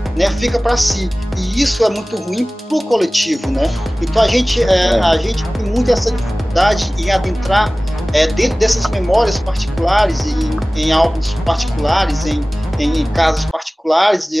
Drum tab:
HH |xxoxxxoxxxoxxxox|xxoxxxoxxxoxxxox|xxoxxxoxxxoxxxox|xxoxxxoxxxoxxxox|
BD |o---o---o---o---|----------------|o---o---o---o---|o---o---o---o---|

HH |xxoxxxoxxxoxxxox|xxoxxxoxxxoxxxox|xxoxxxoxxxoxxxox|xxoxxxoxxxoxxxox|
BD |o---o---o---o---|o---o---o---o---|o---o---o---o---|o---o---o---o---|